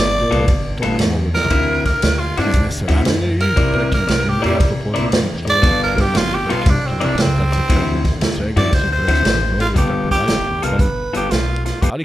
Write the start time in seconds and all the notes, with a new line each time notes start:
Already playing: G1 D5
0.31 C2 G3 B3 F4 A4, ride
0.48 G1, muted clean electric guitar stroke, kick, ride
0.82 G1 G3 B3 F4 A4, ride
0.98 E2, muted clean electric guitar stroke, snare, ride
1.35 A#4, muted clean electric guitar stroke, snare
1.44 floor tom
1.50 D2 D3 C4 E4 F#4, kick, ride
1.85 A#4, muted clean electric guitar stroke, kick, snare, ride
2.02 D2, muted clean electric guitar stroke, snare, ride
2.19 F4
2.37 G2 D3 C4 D4 E4 F#4, snare, ride
2.54 D2, muted clean electric guitar stroke, kick, ride
2.88 D2 D3 C4 E4 F#4, ride
3.05 F#2, muted clean electric guitar stroke, snare, ride
3.40 A#4, muted clean electric guitar stroke, ride
3.56 C2 C4 E4 A#4 D5, kick, ride
3.92 A#4, muted clean electric guitar stroke, kick, snare, ride
4.07 C2, muted clean electric guitar stroke, snare, ride
4.29 G4
4.42 F2 G3 C4 E4 A#4 D5, ride
4.59 C2, muted clean electric guitar stroke, kick, snare, ride
4.94 C2 C4 E4 A#4 D5, ride
5.10 E2, muted clean electric guitar stroke, snare, ride
5.45 muted clean electric guitar stroke, snare, ride
5.50 D5
5.62 G1 G3 B3 F4 A4, kick, ride
5.83 A#4
5.97 muted clean electric guitar stroke, kick, snare, ride
6.01 G4
6.14 G1 F4, muted clean electric guitar stroke, snare, ride
6.34 G4
6.49 B1 G3 B3 F4 A4, ride
6.65 C2, muted clean electric guitar stroke, kick, snare, ride
6.70 D4
6.87 C4
7.00 C2 C4 E4 A#4 D5, ride
7.04 D4
7.18 C#2 C4, muted clean electric guitar stroke, snare, ride
7.52 muted clean electric guitar stroke, ride
7.69 D2 D3 C4 E4 F#4, kick, ride
8.05 muted clean electric guitar stroke, kick, snare, ride
8.21 D2, muted clean electric guitar stroke, snare, ride
8.56 G2 D3 C4 E4 F#4 D5, snare, ride
8.73 D2 C5, muted clean electric guitar stroke, kick, snare, ride
8.92 C5
9.08 D2 D3 C4 E4 F#4, ride
9.24 A1, muted clean electric guitar stroke, snare, ride
9.60 F4, muted clean electric guitar stroke, snare, ride
9.74 G1 G3 B3 F4 G4 A4, kick, closed hi-hat
10.10 G4, muted clean electric guitar stroke, kick, snare, closed hi-hat
10.27 G1, muted clean electric guitar stroke, snare, closed hi-hat
10.62 C2 G3 B3 F4 A4 A#4, closed hi-hat
10.79 G1 B4, muted clean electric guitar stroke, kick, closed hi-hat
11.13 G1 G3 B3 F4 G4 A4, closed hi-hat
11.30 B1 F4, muted clean electric guitar stroke, snare, closed hi-hat
11.65 F4, muted clean electric guitar stroke, snare, closed hi-hat
11.82 G1 G3 B3 F4 G4 A4, kick, closed hi-hat